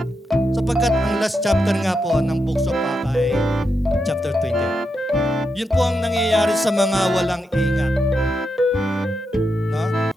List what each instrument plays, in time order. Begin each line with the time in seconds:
Already playing: marimba A4
0.31 upright bass C2, marimba E5
0.75 marimba F5
0.89 accordion G3 C4 E4, marimba E5
1.34 marimba D5
1.49 upright bass G2, accordion G3 C4 E4, marimba E5
1.94 marimba F5
2.10 upright bass C2, marimba E5
2.55 marimba D5
2.70 accordion G3 C4 E4, marimba C5
3.03 upright bass B1
3.15 marimba B4
3.30 upright bass A1, accordion G3 C4 D4, marimba C5
3.63 upright bass G1
3.85 marimba E5
3.91 upright bass F2, marimba D5, clarinet D5
4.34 marimba E5
4.50 accordion A3 C4, marimba D5, clarinet D5
4.54 accordion F4
4.94 marimba C5, clarinet C5
5.09 upright bass C2, accordion A3, marimba D5, clarinet D5
5.13 accordion C4 D4
5.71 upright bass F2, marimba E5, clarinet E5
6.16 marimba F5, clarinet F5
6.31 accordion A3 C4 E4, marimba E5, clarinet E5
6.77 marimba D5
6.92 upright bass C2, accordion A3 C4 F4, marimba E5, clarinet E5
7.52 upright bass C2, marimba C5, clarinet C5
7.96 marimba D5, clarinet D5
8.12 accordion G3 C4 E4, marimba C5, clarinet C5
8.58 marimba B4, clarinet B4
8.73 upright bass G2, accordion G3 C4 D4
9.03 clarinet C5, marimba C5
9.26 clarinet B4
9.33 upright bass A1, marimba A4, clarinet A4
9.92 accordion A3 C4 E4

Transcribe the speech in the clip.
Sapagkat ang last chapter nga po ng Books of Acts ay chapter 28. Yun po ang nangyayari sa mga walang ingat. No?